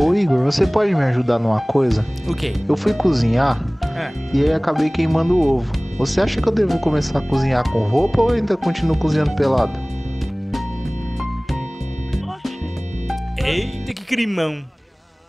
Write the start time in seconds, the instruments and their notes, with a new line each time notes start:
Already playing: grand piano G5
0.00 fingered electric bass F2, snare
0.29 grand piano F5
0.62 fingered electric bass F2, tonewheel organ D#4 F4 G#4, grand piano D#5, kick, snare, high conga
0.95 grand piano F5
1.58 grand piano G5
1.90 fingered electric bass C2, tonewheel organ G3 C4 F4 A#4, kick, crash, high conga
2.08 fingered electric bass C2
2.24 fingered electric bass C2, closed hi-hat
2.38 fingered electric bass C2, low conga
2.55 fingered electric bass G2, kick, closed hi-hat, high conga
2.71 low conga
2.85 fingered electric bass A#1, tonewheel organ G3 C4 F4 A#4, grand piano D#5, snare, closed hi-hat
3.19 closed hi-hat, high conga
3.35 low conga
3.51 closed hi-hat
3.82 fingered electric bass C3, tonewheel organ G3 C4 F4 G4, grand piano F5, kick, closed hi-hat, high conga
4.15 fingered electric bass C2, closed hi-hat
4.31 fingered electric bass C2, low conga
4.46 fingered electric bass G2, kick, closed hi-hat, high conga
4.64 low conga
4.76 tonewheel organ G3 C4, grand piano G5, muted fingered electric bass stroke, snare, closed hi-hat
4.80 tonewheel organ F4 A#4
4.94 fingered electric bass F2
5.11 closed hi-hat, high conga
5.27 fingered electric bass G#1, low conga
5.42 closed hi-hat
5.74 fingered electric bass G1, tonewheel organ G3 C4 F4 A#4, kick, closed hi-hat, high conga
5.91 fingered electric bass G1
6.07 fingered electric bass G1, closed hi-hat
6.22 fingered electric bass G1, low conga
6.38 fingered electric bass D2, kick, closed hi-hat, high conga
6.54 low conga
6.69 fingered electric bass F1, tonewheel organ G3 C4 F4 G4, grand piano F5, snare, closed hi-hat
7.01 closed hi-hat, high conga
7.18 low conga
7.33 grand piano G#5, closed hi-hat
7.58 grand piano C6
7.65 fingered electric bass G2, tonewheel organ G3 C4 F4 G4, grand piano A#5, kick, closed hi-hat, high conga, low conga
7.97 fingered electric bass G1, closed hi-hat
8.13 fingered electric bass G1, low conga
8.29 fingered electric bass D2, kick, closed hi-hat, high conga
8.61 tonewheel organ G3 C4 F4 A#4, grand piano G5, muted fingered electric bass stroke, snare, low conga
8.77 fingered electric bass C2, snare, low conga
8.93 kick, high conga
9.09 fingered electric bass G2, snare, low conga
9.25 grand piano F#5, kick, low conga
9.42 snare
9.58 fingered electric bass C2, tonewheel organ G3 C4 F4 A#4, grand piano G5, kick, closed hi-hat, high conga
9.72 fingered electric bass C2
9.89 fingered electric bass C2, closed hi-hat
10.05 fingered electric bass C2, low conga
10.21 fingered electric bass G2, kick, closed hi-hat, high conga
10.38 low conga
10.52 fingered electric bass A#1, tonewheel organ G3 C4 F4 C5, grand piano A#5, snare, closed hi-hat
10.85 closed hi-hat, high conga
11.02 low conga
11.16 grand piano C6, closed hi-hat
11.49 fingered electric bass C3, tonewheel organ G3 C4 F4 A#4, grand piano A#5, kick, closed hi-hat, high conga
11.80 fingered electric bass C2, closed hi-hat
11.97 fingered electric bass C2, low conga
12.13 fingered electric bass G2, kick, closed hi-hat, high conga
12.30 low conga
12.45 tonewheel organ G3 C4 F4 A#4, muted fingered electric bass stroke, snare, closed hi-hat
12.61 fingered electric bass F2
12.77 closed hi-hat, high conga
12.92 fingered electric bass A#1, low conga
13.09 grand piano G5, closed hi-hat
13.40 fingered electric bass G1, tonewheel organ G3 C4 F4 A#4, kick, closed hi-hat, high conga
13.57 fingered electric bass G1
13.73 fingered electric bass G1, closed hi-hat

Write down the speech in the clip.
Ô Igor, você pode me ajudar numa coisa? O quê? Eu fui cozinhar Ah, e aí acabei queimando o ovo. Você acha que eu devo começar a cozinhar com roupa ou ainda continuo cozinhando pelado? Oxi, eita, que crimão.